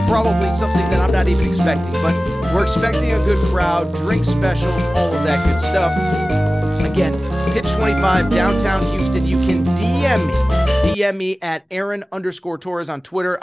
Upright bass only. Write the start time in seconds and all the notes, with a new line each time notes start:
0.07 D2
0.92 C2
1.42 F2
2.26 C2
2.76 C2
3.60 F2
4.10 A#1
4.95 F2
5.45 D#2
6.29 G#1
6.79 C#2
7.64 C#2
8.14 G1
8.98 C2
9.48 F2
10.33 C2
10.83 F2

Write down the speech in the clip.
probably something that I'm not even expecting. But we're expecting a good crowd, drink specials, all of that good stuff. Again, pitch 25, downtown Houston. You can DM me. DM me at Aaron underscore Torres on Twitter.